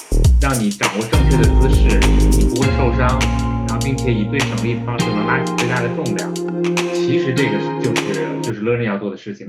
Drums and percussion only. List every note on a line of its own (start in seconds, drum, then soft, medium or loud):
0.12 shaker soft
0.24 kick loud
0.24 closed hi-hat medium
0.24 shaker medium
0.41 closed hi-hat soft
0.41 shaker soft
0.44 closed hi-hat soft
0.50 closed hi-hat soft
0.50 shaker medium
0.54 closed hi-hat soft
0.60 closed hi-hat soft
0.64 closed hi-hat soft
0.71 closed hi-hat soft
0.71 shaker soft
0.84 clap loud
0.84 closed hi-hat medium
0.84 shaker soft
1.01 closed hi-hat soft
1.01 shaker soft
1.14 kick loud
1.14 cross-stick soft
1.14 shaker medium
1.31 closed hi-hat medium
1.31 shaker soft
1.44 kick loud
1.44 cross-stick medium
1.44 closed hi-hat medium
1.44 shaker medium
1.61 shaker soft
1.73 kick medium
1.73 cross-stick soft
1.73 shaker medium
1.90 clap soft
1.90 closed hi-hat soft
1.90 shaker soft
2.03 clap loud
2.03 closed hi-hat medium
2.03 shaker soft
2.20 closed hi-hat soft
2.20 shaker soft
2.32 closed hi-hat medium
2.32 shaker medium
2.41 closed hi-hat medium
2.49 shaker soft
2.56 closed hi-hat medium
2.62 closed hi-hat medium
3.09 closed hi-hat soft
3.22 clap loud
3.22 closed hi-hat medium
3.39 closed hi-hat soft
3.69 closed hi-hat soft
3.81 closed hi-hat medium
3.98 closed hi-hat soft
4.41 clap loud
4.41 closed hi-hat medium
4.58 closed hi-hat soft
5.00 closed hi-hat medium
5.47 closed hi-hat soft
5.59 clap loud
5.59 closed hi-hat medium
5.76 closed hi-hat soft
6.06 closed hi-hat soft
6.19 cross-stick soft
6.19 closed hi-hat medium
6.36 closed hi-hat soft
6.48 cross-stick soft
6.65 clap soft
6.78 clap loud
6.78 closed hi-hat medium
6.95 closed hi-hat soft
7.38 closed hi-hat medium
7.84 closed hi-hat soft
7.97 clap loud
7.97 closed hi-hat medium
8.14 closed hi-hat soft
8.44 closed hi-hat soft